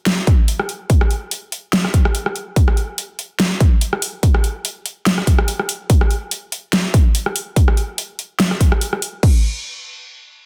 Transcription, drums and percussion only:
0.06 snare, closed hi-hat
0.27 kick, closed hi-hat
0.48 closed hi-hat
0.59 cross-stick
0.69 closed hi-hat
0.90 kick, closed hi-hat
1.01 cross-stick
1.11 closed hi-hat
1.31 closed hi-hat
1.52 closed hi-hat
1.73 snare, closed hi-hat
1.85 cross-stick
1.94 kick, closed hi-hat
2.05 cross-stick
2.15 closed hi-hat
2.26 cross-stick
2.36 closed hi-hat
2.56 kick, closed hi-hat
2.68 cross-stick
2.77 closed hi-hat
2.98 closed hi-hat
3.19 closed hi-hat
3.40 snare, closed hi-hat
3.60 kick, closed hi-hat
3.81 closed hi-hat
3.93 cross-stick
4.02 open hi-hat
4.23 kick, closed hi-hat
4.34 cross-stick
4.44 closed hi-hat
4.65 closed hi-hat
4.86 closed hi-hat
5.06 snare, closed hi-hat
5.18 cross-stick
5.27 kick, closed hi-hat
5.39 cross-stick
5.48 closed hi-hat
5.59 cross-stick
5.69 open hi-hat
5.90 kick, closed hi-hat
6.01 cross-stick
6.11 closed hi-hat
6.31 closed hi-hat
6.52 closed hi-hat
6.73 snare, closed hi-hat
6.94 kick, closed hi-hat
7.15 closed hi-hat
7.26 cross-stick
7.36 open hi-hat
7.56 kick, closed hi-hat
7.68 cross-stick
7.77 closed hi-hat
7.98 closed hi-hat
8.19 closed hi-hat
8.40 snare, closed hi-hat
8.51 cross-stick
8.61 kick, closed hi-hat
8.72 cross-stick
8.81 closed hi-hat
8.93 cross-stick
9.02 open hi-hat
9.23 kick, crash

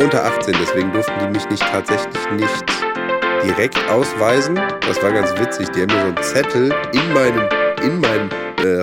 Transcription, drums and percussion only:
0.01 kick, closed hi-hat
0.27 closed hi-hat
0.41 kick, closed hi-hat
0.54 snare, clap, closed hi-hat
0.81 kick, closed hi-hat
1.08 kick, closed hi-hat
1.35 kick, closed hi-hat
1.61 snare, clap, closed hi-hat
1.75 closed hi-hat
1.88 open hi-hat
2.15 kick, closed hi-hat
2.42 closed hi-hat
2.55 kick, closed hi-hat
2.68 snare, clap, closed hi-hat
2.95 closed hi-hat
3.22 closed hi-hat
3.49 kick, closed hi-hat
3.76 snare, clap, closed hi-hat
4.03 kick, open hi-hat
4.29 kick, closed hi-hat
4.56 closed hi-hat
4.70 kick, closed hi-hat
4.83 snare, clap, closed hi-hat
5.09 closed hi-hat
5.37 kick, closed hi-hat
5.63 kick, closed hi-hat
5.90 snare, clap, closed hi-hat
6.17 open hi-hat
6.44 kick, closed hi-hat
6.70 closed hi-hat
6.84 kick, closed hi-hat
6.97 snare, clap, closed hi-hat
7.24 closed hi-hat
7.51 closed hi-hat
7.77 kick, closed hi-hat
8.04 snare, clap, closed hi-hat
8.31 kick, open hi-hat
8.58 kick, snare

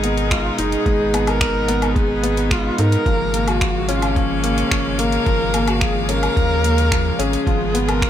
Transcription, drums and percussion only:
0.04 closed hi-hat
0.18 closed hi-hat
0.31 finger snap, kick, closed hi-hat
0.58 closed hi-hat
0.72 closed hi-hat
0.86 kick, closed hi-hat
1.14 closed hi-hat, low woodblock
1.27 closed hi-hat, low woodblock
1.41 finger snap, kick, closed hi-hat
1.68 closed hi-hat
1.82 closed hi-hat, low woodblock
1.96 kick, closed hi-hat
2.24 closed hi-hat
2.37 closed hi-hat
2.51 finger snap, kick, closed hi-hat
2.78 closed hi-hat
2.92 closed hi-hat
3.06 kick, closed hi-hat
3.34 closed hi-hat
3.48 closed hi-hat, low woodblock
3.61 finger snap, kick, closed hi-hat
3.89 closed hi-hat
4.02 closed hi-hat, low woodblock
4.16 kick, closed hi-hat
4.44 closed hi-hat
4.58 closed hi-hat
4.71 finger snap, kick, closed hi-hat
4.99 closed hi-hat
5.12 closed hi-hat
5.26 kick, closed hi-hat
5.54 closed hi-hat, low woodblock
5.68 closed hi-hat, low woodblock
5.81 finger snap, kick, closed hi-hat
6.09 closed hi-hat
6.23 closed hi-hat, low woodblock
6.37 kick, closed hi-hat
6.64 closed hi-hat
6.78 closed hi-hat
6.92 finger snap, kick, closed hi-hat
7.20 closed hi-hat
7.33 closed hi-hat
7.47 kick, closed hi-hat
7.75 closed hi-hat
7.89 closed hi-hat, low woodblock
8.02 finger snap, kick, closed hi-hat

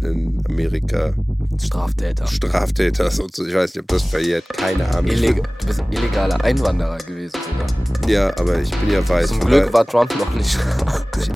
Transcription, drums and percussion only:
3.89 kick, closed hi-hat, crash
4.16 cross-stick
4.24 closed hi-hat
4.50 cross-stick
4.58 snare, closed hi-hat
4.67 open hi-hat
4.75 cross-stick
4.85 kick
4.92 closed hi-hat
5.10 cross-stick, open hi-hat
5.19 closed hi-hat
5.27 kick, closed hi-hat
5.44 cross-stick
5.62 closed hi-hat
5.71 cross-stick
5.79 kick
5.96 snare, closed hi-hat
6.05 cross-stick
6.13 snare
6.31 closed hi-hat
6.40 cross-stick
6.57 open hi-hat
6.65 kick, cross-stick, closed hi-hat
7.00 cross-stick, closed hi-hat
7.34 cross-stick, snare, closed hi-hat
7.43 open hi-hat
7.60 kick, cross-stick
7.68 closed hi-hat
7.86 open hi-hat
7.95 cross-stick, closed hi-hat
8.03 kick, closed hi-hat
8.29 cross-stick
8.38 closed hi-hat
8.47 open hi-hat
8.55 kick, cross-stick
8.64 open hi-hat
8.72 snare, closed hi-hat
8.90 cross-stick, snare
9.07 closed hi-hat
9.24 cross-stick
9.33 open hi-hat
9.41 kick, closed hi-hat
9.68 cross-stick
9.76 closed hi-hat
10.02 cross-stick
10.10 snare, closed hi-hat
10.19 open hi-hat
10.27 cross-stick
10.36 kick
10.45 closed hi-hat
10.62 cross-stick, open hi-hat
10.71 closed hi-hat
10.79 kick, closed hi-hat
10.96 cross-stick
11.14 closed hi-hat
11.23 cross-stick
11.31 kick

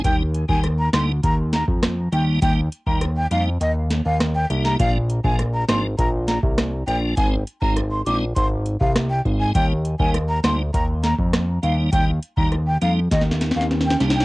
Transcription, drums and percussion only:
0.04 kick, closed hi-hat
0.34 closed hi-hat
0.49 kick
0.64 cross-stick, closed hi-hat
0.93 cross-stick, snare, closed hi-hat
1.23 kick, closed hi-hat
1.53 snare, closed hi-hat
1.68 kick
1.83 cross-stick, snare, closed hi-hat
2.12 closed hi-hat
2.42 kick, closed hi-hat
2.72 closed hi-hat
2.87 kick
3.01 cross-stick, closed hi-hat
3.31 closed hi-hat
3.61 closed hi-hat
3.90 snare, closed hi-hat
4.20 cross-stick, snare, closed hi-hat
4.50 closed hi-hat
4.65 snare
4.80 kick, closed hi-hat
5.10 closed hi-hat
5.24 kick
5.39 cross-stick, closed hi-hat
5.69 cross-stick, snare, closed hi-hat
5.99 kick, closed hi-hat
6.28 snare, closed hi-hat
6.43 kick
6.58 cross-stick, snare, closed hi-hat
6.88 closed hi-hat
7.17 kick, closed hi-hat
7.47 closed hi-hat
7.62 kick
7.77 cross-stick, closed hi-hat
8.06 closed hi-hat
8.36 kick, closed hi-hat
8.66 closed hi-hat
8.81 kick
8.96 cross-stick, snare, closed hi-hat
9.25 kick, closed hi-hat
9.55 kick, closed hi-hat
9.85 closed hi-hat
10.00 kick
10.14 cross-stick, closed hi-hat
10.44 cross-stick, snare, closed hi-hat
10.74 kick, closed hi-hat
11.03 snare, closed hi-hat
11.18 kick
11.33 cross-stick, snare, closed hi-hat
11.63 closed hi-hat
11.93 kick, closed hi-hat
12.22 closed hi-hat
12.37 kick
12.52 cross-stick, closed hi-hat
12.82 closed hi-hat
13.11 kick, snare, closed hi-hat
13.21 snare
13.31 snare
13.41 snare, closed hi-hat
13.51 snare
13.61 snare
13.71 snare, closed hi-hat
13.81 snare
13.91 snare
14.00 snare, closed hi-hat
14.10 snare
14.20 snare

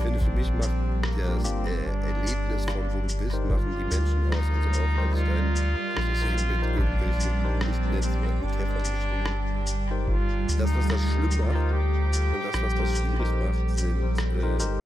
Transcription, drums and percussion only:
0.21 kick
0.62 shaker
1.03 cross-stick
1.45 shaker
2.27 shaker
2.68 cross-stick
3.09 shaker
3.50 kick
3.91 shaker
4.32 cross-stick
4.73 shaker
5.56 shaker
5.97 cross-stick
6.38 shaker
6.79 kick
7.20 shaker
7.61 cross-stick
8.02 shaker
8.84 shaker
9.26 cross-stick
9.67 shaker
10.07 kick
10.49 shaker
10.90 cross-stick
11.31 shaker
12.13 shaker
12.54 cross-stick
12.95 shaker
13.77 shaker
14.18 cross-stick
14.60 shaker

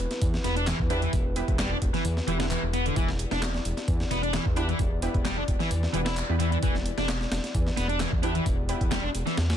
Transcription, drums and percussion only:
0.11 snare, closed hi-hat
0.22 kick, closed hi-hat
0.34 snare
0.44 snare, closed hi-hat
0.57 closed hi-hat
0.67 snare, clap, closed hi-hat
0.79 kick
0.90 closed hi-hat
1.02 closed hi-hat
1.13 kick, closed hi-hat
1.36 closed hi-hat
1.48 kick, closed hi-hat
1.59 snare, clap, closed hi-hat
1.82 kick, closed hi-hat
1.94 snare, closed hi-hat
2.05 closed hi-hat
2.17 snare
2.28 closed hi-hat
2.40 snare, closed hi-hat
2.51 clap, closed hi-hat
2.73 closed hi-hat
2.86 closed hi-hat
2.96 kick, closed hi-hat
3.08 snare
3.19 closed hi-hat
3.31 snare, closed hi-hat
3.42 snare, clap, closed hi-hat
3.54 snare
3.65 closed hi-hat
3.77 snare, closed hi-hat
3.88 kick, closed hi-hat
4.00 snare
4.11 snare, closed hi-hat
4.23 closed hi-hat
4.34 snare, clap, closed hi-hat
4.46 kick
4.56 closed hi-hat
4.69 closed hi-hat
4.79 kick, closed hi-hat
5.02 closed hi-hat
5.14 kick, closed hi-hat
5.25 snare, clap, closed hi-hat
5.48 kick, closed hi-hat
5.60 snare, closed hi-hat
5.71 closed hi-hat
5.83 snare
5.94 closed hi-hat
6.06 snare, closed hi-hat
6.17 clap, closed hi-hat
6.40 closed hi-hat
6.52 closed hi-hat
6.63 kick, closed hi-hat
6.75 snare
6.86 closed hi-hat
6.98 snare, closed hi-hat
7.08 snare, clap, closed hi-hat
7.21 snare
7.32 snare, closed hi-hat
7.44 snare, closed hi-hat
7.55 kick, closed hi-hat
7.67 snare
7.77 snare, closed hi-hat
7.89 closed hi-hat
8.00 snare, clap, closed hi-hat
8.12 kick
8.23 closed hi-hat
8.35 closed hi-hat
8.46 kick, closed hi-hat
8.69 closed hi-hat
8.81 kick, closed hi-hat
8.92 snare, clap, closed hi-hat
9.15 closed hi-hat
9.27 snare, closed hi-hat
9.37 snare, closed hi-hat
9.50 snare, closed hi-hat

